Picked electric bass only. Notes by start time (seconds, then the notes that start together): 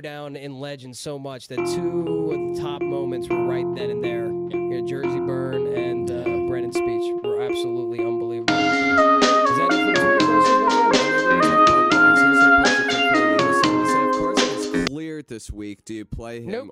1.58 F1
3.31 F1
5.04 F1
8.48 F1
9.96 F1
10.20 F1
11.31 F2
11.43 D#2
11.67 F1
11.91 F1
13.39 F1
13.64 F1
14.74 F2